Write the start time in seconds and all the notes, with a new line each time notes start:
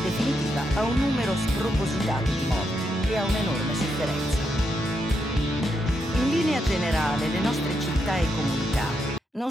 Already playing: A1 A2 A3 C#4 E4 A4 C#5
0.18 D2 D3, snare, closed hi-hat
0.45 closed hi-hat
0.57 tambourine
0.69 C#2 C#3, kick, closed hi-hat
0.83 tambourine
0.96 A1 A2, kick, closed hi-hat
1.23 closed hi-hat
1.48 C#2 C#3, kick, closed hi-hat, tambourine
1.74 D2 D3, kick, closed hi-hat
1.99 A1 A2, snare, closed hi-hat, tambourine
2.26 E2 E3, kick, snare, closed hi-hat, tambourine
2.39 tambourine
2.51 F#2 F#3, kick, closed hi-hat, tambourine
2.78 closed hi-hat
3.03 A2 A3, kick, closed hi-hat, tambourine
3.29 A1 A2 B4, kick, closed hi-hat, tambourine
3.55 closed hi-hat
3.81 D2 D3, snare, closed hi-hat
4.07 closed hi-hat
4.19 tambourine
4.32 C#2 C#3, kick, closed hi-hat
4.45 tambourine
4.58 A1 A2, kick, closed hi-hat
4.85 closed hi-hat
5.09 C#2 C#3, kick, closed hi-hat, tambourine
5.35 D2 D3, kick, closed hi-hat
5.61 A1 A2, snare, closed hi-hat
5.87 E2 E3, kick, closed hi-hat
6.00 tambourine
6.14 F#2 F#3, kick, closed hi-hat
6.27 tambourine
6.41 closed hi-hat
6.66 A2 A3, kick, closed hi-hat
6.91 A1 A2, kick, closed hi-hat, tambourine
7.18 closed hi-hat
7.43 D2 D3, snare, closed hi-hat
7.70 closed hi-hat
7.83 tambourine
7.95 C#2 C#3, kick, closed hi-hat
8.09 tambourine
8.21 A1 A2, kick, closed hi-hat
8.48 closed hi-hat
8.73 C#2 C#3, kick, closed hi-hat, tambourine
8.99 closed hi-hat